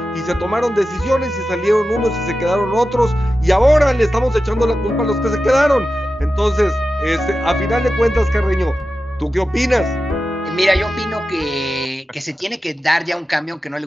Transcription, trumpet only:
0.00 1.01 G#4 medium
1.00 1.66 B4 medium
1.64 1.97 C#5 medium
1.97 2.90 B4 medium
2.94 3.29 A4 medium
3.60 4.20 F#4 medium
4.25 4.58 A4 medium
4.57 4.89 B4 medium
4.90 6.16 D#5 loud
6.21 7.20 D#5 loud
7.18 9.19 C#5 loud
9.46 10.13 F#4 medium
10.11 11.43 G#4 medium
11.42 11.85 B4 medium

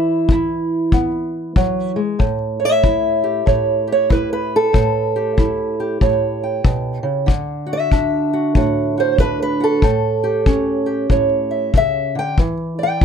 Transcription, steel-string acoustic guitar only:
0.00 2.18 E3 medium
0.00 0.31 E4 loud
0.32 1.96 E4 medium
0.93 1.56 B3 medium
1.56 1.96 F#3 medium
1.96 2.19 G#3 medium
2.19 3.46 A2 medium
2.60 3.46 C#5 soft
2.65 4.54 E5 medium
2.83 4.08 E4 medium
3.24 3.86 G4 soft
3.46 4.72 A2 medium
3.46 3.89 C#5 soft
3.87 4.71 G4 soft
3.92 4.12 C#5 medium
4.09 4.71 E4 medium
4.09 4.32 B4 medium
4.33 5.17 B4 medium
4.56 5.82 A4 medium
4.73 6.00 A2 medium
5.16 5.79 G4 soft
5.37 7.26 E4 medium
5.80 7.27 G4 soft
6.01 6.64 A2 medium
6.01 7.26 C#5 soft
6.44 7.27 G5 soft
6.64 7.03 B2 medium
7.03 7.27 C#3 medium
7.26 9.82 D3 medium
7.67 8.31 F#4 soft
7.73 9.63 E5 medium
7.92 9.19 D4 medium
8.33 8.55 F#4 medium
8.56 9.82 A2 medium
8.56 8.96 F#4 soft
8.98 9.59 F#4 soft
8.98 9.20 C5 medium
9.20 9.81 D4 medium
9.20 9.41 B4 medium
9.42 9.84 B4 loud
9.60 9.81 F#4 soft
9.60 10.90 A4 medium
9.83 11.08 A2 medium
10.24 10.85 G4 medium
10.46 12.35 C#4 medium
10.86 12.34 G4 soft
11.10 11.74 A2 medium
11.10 12.35 C#5 soft
11.51 11.77 E5 soft
11.74 12.15 C#3 medium
11.74 12.18 E5 loud
12.15 12.38 D3 medium
12.15 12.39 G5 medium
12.39 13.04 E3 medium
12.79 13.04 D5 soft
12.83 13.04 G5 medium
13.01 13.04 E4 medium

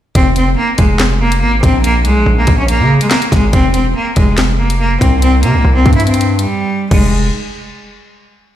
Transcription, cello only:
0.16 0.32 C4 loud
0.37 0.53 C4 medium
0.57 0.74 A#3 medium
0.78 0.95 G#3 medium
1.21 1.37 A#3 medium
1.42 1.58 A#3 medium
1.63 1.79 C4 medium
1.84 2.00 A#3 medium
2.06 2.36 G#3 loud
2.38 2.54 A#3 medium
2.58 2.66 C#4 medium
2.69 2.99 A#3 medium
3.02 3.09 G#3 medium
3.11 3.27 A#3 medium
3.33 3.49 G#3 medium
3.53 3.70 C4 loud
3.74 3.91 C4 medium
3.96 4.12 A#3 medium
4.17 4.33 G#3 medium
4.59 4.75 A#3 medium
4.80 4.97 A#3 medium
5.01 5.17 C4 medium
5.22 5.38 C4 medium
5.43 5.74 A#3 medium
5.75 5.92 C4 medium
5.96 6.04 E4 medium
6.07 6.37 C4 medium
6.39 6.88 G3 medium
6.91 7.11 G#3 medium

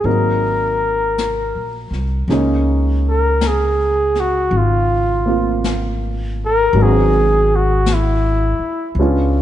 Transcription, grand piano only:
0.04 2.29 F#3 soft
0.04 2.29 A#3 soft
0.04 2.30 C4 soft
0.04 2.29 D#4 soft
2.29 6.75 C#3 soft
2.29 6.74 G#3 soft
2.29 5.24 A#3 soft
2.29 6.76 C#4 soft
2.29 6.76 D#4 medium
5.26 6.75 A#3 soft
5.26 6.75 C4 soft
5.26 6.76 F4 soft
6.74 8.97 F#3 soft
6.74 8.98 G#3 soft
6.74 8.97 B3 soft
6.78 8.98 D4 soft
6.78 9.00 F#4 medium
8.99 9.42 G#3 soft
8.99 9.42 B3 soft
8.99 9.42 C#4 soft
8.99 9.42 D4 soft
8.99 9.42 F4 medium

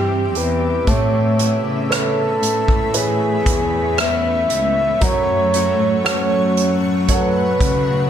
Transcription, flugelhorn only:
0.00 0.39 G4 medium
0.37 0.91 B4 medium
0.89 1.65 C#5 medium
1.94 2.98 A4 medium
2.97 4.02 G#4 medium
4.00 5.05 E5 medium
5.03 6.06 C#5 medium
6.06 6.78 C#5 medium
7.11 8.09 B4 medium

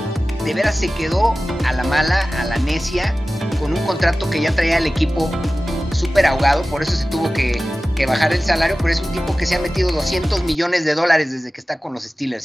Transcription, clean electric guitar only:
0.15 muted clean electric guitar stroke soft
0.63 0.86 E4 medium
0.63 0.87 G4 medium
0.63 0.87 A4 medium
0.63 0.87 D5 medium
0.87 1.35 E4 medium
0.87 1.36 F4 medium
0.87 1.36 C5 medium
0.87 1.36 D5 medium
1.49 1.66 E4 medium
1.49 1.66 F4 medium
1.49 1.66 C5 medium
1.49 1.67 D5 medium
1.83 1.97 E4 medium
1.83 1.97 F4 medium
1.83 1.97 C5 medium
1.83 1.97 E5 medium
2.07 muted clean electric guitar stroke soft
2.55 2.79 E4 medium
2.55 2.80 F4 medium
2.55 2.80 C5 medium
2.55 2.80 E5 medium
3.03 3.22 E4 loud
3.03 3.22 G4 loud
3.03 3.22 A4 loud
3.03 3.23 D5 loud
3.41 3.58 E4 medium
3.41 3.58 G4 medium
3.41 3.58 A4 medium
3.41 3.59 D5 medium
3.76 3.89 E4 medium
3.76 3.89 G4 medium
3.76 3.89 A4 medium
3.76 3.89 D5 medium
3.99 muted clean electric guitar stroke soft
4.47 4.70 E4 medium
4.47 4.71 G4 medium
4.47 4.71 A4 medium
4.47 4.72 E5 medium
4.71 5.19 E4 medium
4.71 5.20 F4 medium
4.71 5.20 C5 medium
4.71 5.20 D5 loud
5.33 5.50 E4 medium
5.33 5.50 F4 medium
5.33 5.50 C5 medium
5.33 5.51 D5 medium
5.67 5.81 E4 medium
5.67 5.81 F4 medium
5.67 5.81 C5 medium
5.67 5.81 D5 medium
5.91 muted clean electric guitar stroke soft
6.39 6.63 E4 medium
6.39 6.63 F4 medium
6.39 6.64 C5 medium
6.39 6.64 E5 medium
6.87 7.06 E4 loud
6.87 7.06 G4 loud
6.87 7.06 A4 medium
6.87 7.06 D5 loud
7.25 7.42 E4 medium
7.25 7.42 G4 medium
7.25 7.42 A4 medium
7.25 7.43 D5 medium
7.59 7.73 E4 medium
7.59 7.73 G4 medium
7.59 7.73 A4 medium
7.59 7.73 E5 medium
7.83 muted clean electric guitar stroke soft
8.31 8.54 E4 medium
8.31 8.55 G4 medium
8.31 8.55 A4 medium
8.31 8.56 E5 medium
8.55 9.03 E4 medium
8.55 9.04 F4 medium
8.55 9.04 C5 medium
8.55 9.04 D5 medium
9.17 9.34 E4 medium
9.17 9.34 F4 medium
9.17 9.34 C5 medium
9.17 9.35 D5 medium
9.51 9.65 E4 medium
9.51 9.65 F4 medium
9.51 9.65 C5 medium
9.51 9.65 D5 medium
9.75 muted clean electric guitar stroke soft
10.23 10.47 E4 medium
10.23 10.48 F4 medium
10.23 10.48 C5 medium
10.23 10.48 F5 medium

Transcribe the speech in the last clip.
de veras se quedó a la mala, a la necia, con un contrato que ya traía el equipo súper ahogado, por eso se tuvo que, que bajar el salario, pero es un tipo que se ha metido 200 millones de dólares desde que está con los Steelers.